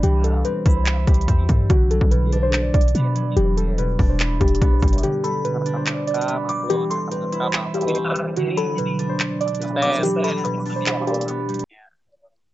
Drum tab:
HH |x-----------x-----------x-----------x-----------x-----------x---x---x---x-----------x-----------|x-----------x-----------x-----------x-----------x-----------x---x---x---x-----------x-----------|x-----------x-----------x-----------o-----------x-----------x---x---x---x-----------x--x--x--x--|x-----------x-----------x-----------x-----------x-----------x---x---x---x-----------x-----------|
CP |------------------------------------------------x-----------------------------------------------|------------------------------------------------x-----------------------------------------------|------------------------------------------------x-----------------------------------------------|------------------------------------------------x-----------------------------------------------|
BD |------------------------------------o-----------------------o-----------o-----------o-----------|o-----------------o-----------------------------------------o-----------------------------------|------------------------------------o-----------------------o-----------o-----------o-----------|------------------------------------------------------------------------------------------------|

HH |x-----------x-----------x-----------x-----------x-----------x---x---x---x-----------x-----------|x-----------x-----------x-----------x-----------x-----------x---x---x---x-----------x-----------|x-----------x-----------x-----------o-----------x-----------x---x---x---x-----------x--x--x-----|
CP |------------------------------------------------x-----------------------------------------------|------------------------------------------------x-----------------------------------------------|------------------------------------------------x-----------------------------------------------|
BD |------------------------------------------------------------------------------------------------|------------------------------------------------------------------------------------------------|------------------------------------------------------------------------------------------------|